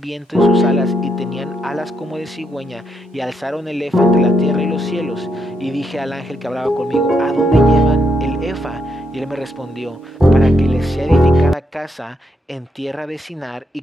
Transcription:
0.35 upright piano F#3 A#3 F4
0.40 upright piano G#4
3.93 upright piano F#3 G#3 F4
3.98 upright piano A#3 G#4
6.65 upright piano G#4
6.93 upright piano C#4 A#4
7.09 upright piano F4 C#5
7.37 upright piano C#4 A#4
7.52 fingered electric bass B1, upright piano D#3 A#3 C#4
7.57 upright piano G#4
10.21 fingered electric bass F1, upright piano F3 G#3 D4 G4
10.28 upright piano A3
11.09 fingered electric bass E1, upright piano E3 G#3 C#4
11.14 upright piano F#4

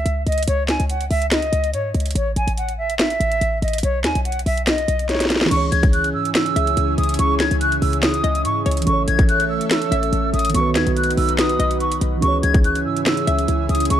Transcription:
Already playing: flute E5
0.06 808-style bass C#2, closed hi-hat
0.26 808-style bass C#2, flute D#5, closed hi-hat
0.32 closed hi-hat
0.38 closed hi-hat
0.43 closed hi-hat
0.48 808-style bass C#2, flute C#5, closed hi-hat
0.68 flute G#5, finger snap, snare, closed hi-hat
0.80 808-style bass C#2, closed hi-hat
0.89 flute F#5, closed hi-hat
1.01 closed hi-hat
1.10 808-style bass C#2, flute E5, open hi-hat
1.22 closed hi-hat
1.31 flute D#5, finger snap, snare, closed hi-hat
1.42 closed hi-hat
1.52 808-style bass C#2, closed hi-hat
1.64 closed hi-hat
1.73 808-style bass G#2, flute C#5, closed hi-hat
1.94 808-style bass C#2, closed hi-hat
2.00 closed hi-hat
2.06 closed hi-hat
2.11 closed hi-hat
2.15 808-style bass A1, flute C#5, closed hi-hat
2.36 808-style bass A1, flute G#5, closed hi-hat
2.47 808-style bass A1, closed hi-hat
2.57 flute F#5, closed hi-hat
2.69 closed hi-hat
2.78 flute E5
2.90 closed hi-hat
2.99 flute E5, finger snap, snare, closed hi-hat
3.10 closed hi-hat
3.20 808-style bass A1, closed hi-hat
3.32 closed hi-hat
3.41 808-style bass A1, closed hi-hat
3.62 808-style bass A1, flute D#5, closed hi-hat
3.68 closed hi-hat
3.73 closed hi-hat
3.78 closed hi-hat
3.83 808-style bass B1, flute C#5, closed hi-hat
4.04 808-style bass D#2, flute G#5, finger snap, snare, closed hi-hat
4.15 808-style bass B1, closed hi-hat
4.25 flute F#5, closed hi-hat
4.32 closed hi-hat
4.39 closed hi-hat
4.46 808-style bass B1, flute E5, open hi-hat
4.57 closed hi-hat
4.67 flute D#5, finger snap, snare, closed hi-hat
4.78 closed hi-hat
4.88 808-style bass B1, closed hi-hat
4.99 closed hi-hat
5.09 flute C#5, snare, closed hi-hat
5.15 snare
5.20 snare, closed hi-hat
5.25 snare
5.30 snare, closed hi-hat
5.36 snare
5.41 snare
5.45 synth keys E3 C#4, snare
5.51 808-style bass C#2, analog synth pad C#3 C#4 E4 G#4, synth keys G#4, flute C#6, closed hi-hat, crash
5.57 synth keys C#5
5.72 808-style bass C#2, flute G#6, closed hi-hat
5.83 kick, closed hi-hat
5.93 flute F#6, closed hi-hat
6.04 closed hi-hat
6.14 808-style bass G#2, flute E6
6.25 closed hi-hat
6.35 flute E6, finger snap, snare, closed hi-hat
6.46 closed hi-hat
6.56 808-style bass C#2, synth pluck E5, closed hi-hat
6.67 closed hi-hat
6.77 808-style bass C#2, closed hi-hat
6.98 808-style bass C#2, flute D#6, closed hi-hat
7.03 closed hi-hat
7.09 closed hi-hat
7.14 closed hi-hat
7.19 808-style bass C#2, flute C#6, closed hi-hat
7.40 flute G#6, finger snap, snare, closed hi-hat
7.51 808-style bass C#2, closed hi-hat
7.61 flute F#6, closed hi-hat
7.72 closed hi-hat
7.82 808-style bass C#2, flute E6, open hi-hat
7.93 closed hi-hat
8.03 flute D#6, finger snap, snare, closed hi-hat
8.14 closed hi-hat
8.24 808-style bass C#2, synth pluck D#5, closed hi-hat
8.35 closed hi-hat
8.45 808-style bass G#2, flute C#6, closed hi-hat
8.66 808-style bass C#2, synth pluck C#5, closed hi-hat
8.71 closed hi-hat
8.77 closed hi-hat
8.82 synth keys E3 C#4, closed hi-hat
8.87 808-style bass A1, analog synth pad A3 A4 C#5 E5, synth keys A4, flute C#6, closed hi-hat
8.93 synth keys C#5
9.08 808-style bass A1, flute G#6, closed hi-hat
9.19 kick, closed hi-hat
9.29 flute F#6, closed hi-hat
9.40 closed hi-hat
9.50 flute E6
9.61 closed hi-hat
9.71 flute E6, finger snap, snare, closed hi-hat
9.82 closed hi-hat
9.89 808-style bass A1, synth keys E3 C#4 A4, synth pluck E5, closed hi-hat
9.95 synth keys C#5
10.03 closed hi-hat
10.12 808-style bass A1, closed hi-hat
10.33 808-style bass A1, flute D#6, closed hi-hat
10.39 closed hi-hat
10.45 closed hi-hat
10.49 synth keys D#3 B3, closed hi-hat
10.54 808-style bass B1, analog synth pad D#4 F#4 B4, synth keys F#4, flute C#6, closed hi-hat
10.61 synth keys B4
10.75 808-style bass D#2, flute G#6, finger snap, snare, closed hi-hat
10.87 808-style bass B1, closed hi-hat
10.96 flute F#6, closed hi-hat
11.04 closed hi-hat
11.10 closed hi-hat
11.17 808-style bass B1, flute E6, open hi-hat
11.29 closed hi-hat
11.39 flute D#6, finger snap, snare, closed hi-hat
11.49 closed hi-hat
11.59 808-style bass B1, synth pluck D#5, closed hi-hat
11.71 closed hi-hat
11.80 flute C#6, closed hi-hat
11.92 closed hi-hat
12.01 808-style bass B1, closed hi-hat
12.17 synth keys E3 C#4
12.22 808-style bass C#2, analog synth pad C#3 C#4 E4 G#4, synth keys G#4, flute C#6, closed hi-hat
12.28 synth keys C#5
12.43 808-style bass C#2, flute G#6, closed hi-hat
12.54 kick, closed hi-hat
12.64 flute F#6, closed hi-hat
12.75 closed hi-hat
12.85 808-style bass G#2, flute E6
12.97 closed hi-hat
13.06 flute E6, finger snap, snare, closed hi-hat
13.17 closed hi-hat
13.27 808-style bass C#2, synth pluck E5, closed hi-hat
13.38 closed hi-hat
13.48 808-style bass C#2, closed hi-hat
13.69 808-style bass C#2, flute D#6, closed hi-hat
13.75 closed hi-hat
13.80 closed hi-hat
13.85 closed hi-hat
13.90 808-style bass C#2, flute C#6, closed hi-hat

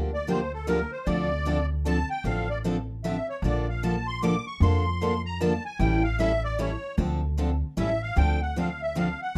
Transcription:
Already playing: upright bass D2
0.14 accordion D5
0.27 steel-string acoustic guitar D3 F3 A#3 D4 G4, accordion C5
0.54 accordion A4
0.67 steel-string acoustic guitar D3 F3 A#3 D4 G4, accordion A#4
0.92 accordion C5
1.06 upright bass D2, steel-string acoustic guitar D3 F3 C4 D4 A4, accordion D5
1.45 steel-string acoustic guitar D3 F3 C4 D4 A4
1.85 steel-string acoustic guitar D3 F3 C4 D4 A4, accordion A5
2.10 accordion G5
2.24 upright bass A1, steel-string acoustic guitar D3 F3 C4 D4 A4, accordion F5
2.50 accordion D5
2.64 steel-string acoustic guitar D3 F3 C4 D4 A4
3.04 steel-string acoustic guitar D3 F3 C4 D4 A4, accordion E5
3.29 accordion C#5
3.42 upright bass A#1, steel-string acoustic guitar D3 F3 A#3 D4 A4, accordion D5
3.69 accordion F5
3.83 steel-string acoustic guitar D3 F3 A#3 D4 A4, accordion A5
4.07 accordion C6
4.22 steel-string acoustic guitar D3 F3 A#3 D4 A4, accordion D6
4.47 accordion C#6
4.60 upright bass F2, steel-string acoustic guitar D3 F3 A#3 D4 A4, accordion C6
5.01 steel-string acoustic guitar D3 F3 A#3 D4 A4
5.26 accordion A#5
5.40 steel-string acoustic guitar D3 F3 A#3 D4 A4, accordion A5
5.65 accordion G#5
5.79 upright bass A1, steel-string acoustic guitar E3 G3 C#4 E4 A4, accordion G5
6.04 accordion F5
6.19 steel-string acoustic guitar E3 G3 C#4 E4 A4, accordion E5
6.44 accordion D5
6.59 steel-string acoustic guitar E3 G3 C#4 E4 A4, accordion C#5
6.97 upright bass D2, steel-string acoustic guitar D3 F3 C4 D4 A4
7.38 steel-string acoustic guitar D3 F3 C4 D4 A4
7.77 upright bass A1, steel-string acoustic guitar E3 G3 C#4 E4 A4, accordion E5
8.02 accordion F5
8.16 upright bass D2, steel-string acoustic guitar D3 F3 C4 D4 A4, accordion G5
8.42 accordion F#5
8.56 steel-string acoustic guitar D3 F3 C4 D4 A4, accordion F5
8.82 accordion E5
8.95 steel-string acoustic guitar D3 F3 C4 D4 A4, accordion F5
9.22 accordion F#5

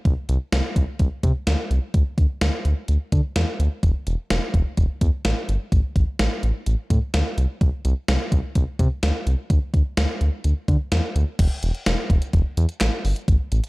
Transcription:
0.05 analog synth bass C2, kick, closed hi-hat
0.29 analog synth bass C2, closed hi-hat
0.52 analog synth bass C2, snare, closed hi-hat
0.76 analog synth bass C2, kick, closed hi-hat
0.99 analog synth bass C2, kick, closed hi-hat
1.23 analog synth bass C3, kick, closed hi-hat
1.47 analog synth bass D2, snare, closed hi-hat
1.70 analog synth bass C2, closed hi-hat
1.94 analog synth bass D2, kick, closed hi-hat
2.18 analog synth bass D2, kick, closed hi-hat
2.41 analog synth bass D2, snare, closed hi-hat
2.65 analog synth bass D2, closed hi-hat
2.88 analog synth bass D2, closed hi-hat
3.12 analog synth bass D3, kick, closed hi-hat
3.36 analog synth bass E2, snare, closed hi-hat
3.59 analog synth bass D2, closed hi-hat
3.83 analog synth bass E1, kick, closed hi-hat
4.07 analog synth bass E1, closed hi-hat
4.30 analog synth bass E1, snare, closed hi-hat
4.54 analog synth bass E1, kick, closed hi-hat
4.77 analog synth bass E1, kick, closed hi-hat
5.01 analog synth bass E2, kick, closed hi-hat
5.25 analog synth bass A1, snare, closed hi-hat
5.49 analog synth bass G1, closed hi-hat
5.72 analog synth bass A1, kick, closed hi-hat
5.96 analog synth bass A1, kick, closed hi-hat
6.19 analog synth bass A1, snare, closed hi-hat
6.43 analog synth bass A1, closed hi-hat
6.66 analog synth bass A1, closed hi-hat
6.90 analog synth bass A2, kick, closed hi-hat
7.14 analog synth bass D2, snare, closed hi-hat
7.38 analog synth bass C2, closed hi-hat
7.61 analog synth bass C2, kick, closed hi-hat
7.85 analog synth bass C2, closed hi-hat
8.08 analog synth bass C2, snare, closed hi-hat
8.32 analog synth bass C2, kick, closed hi-hat
8.55 analog synth bass C2, kick, closed hi-hat
8.79 analog synth bass C3, kick, closed hi-hat
9.03 analog synth bass D2, snare, closed hi-hat
9.26 analog synth bass C2, closed hi-hat
9.50 analog synth bass D2, kick, closed hi-hat
9.74 analog synth bass D2, kick, closed hi-hat
9.97 analog synth bass D2, snare, closed hi-hat
10.21 analog synth bass D2, closed hi-hat
10.44 analog synth bass D2, closed hi-hat
10.68 analog synth bass D3, kick, closed hi-hat
10.92 analog synth bass E2, snare, closed hi-hat
11.15 analog synth bass D2, closed hi-hat
11.39 analog synth bass E1, kick, closed hi-hat, crash
11.63 analog synth bass E1, closed hi-hat
11.75 closed hi-hat
11.86 analog synth bass E1, snare, closed hi-hat
12.10 analog synth bass E1, kick, closed hi-hat
12.22 closed hi-hat
12.33 analog synth bass E1, kick, closed hi-hat
12.57 analog synth bass E2, closed hi-hat
12.69 closed hi-hat
12.81 analog synth bass A1, snare, clap, closed hi-hat
13.05 analog synth bass G1, open hi-hat
13.16 closed hi-hat
13.28 analog synth bass A1, kick, closed hi-hat
13.52 analog synth bass A1, closed hi-hat
13.64 closed hi-hat

